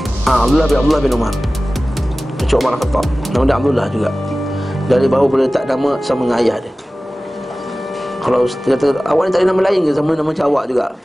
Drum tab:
HH |x-o-x-x-x-x-x-x-|x-x-x-x-x-x-x-x-|----------------|----------------|
SD |--------o-------|--------o-------|----------------|----------------|
BD |o-o----------o--|o-o---o---o-o--o|----------------|----------------|

HH |----------------|----------------|
SD |----------------|----------------|
BD |----------------|----------------|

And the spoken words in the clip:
ha, Abdullah bin Abdullah bin Umar Cucu Umar Khattab Nama dia Abdullah juga Dari bahu boleh tak nama sama dengan ayah dia kalau kata awak ni tak ada nama lain ke sama nama macam awak juga.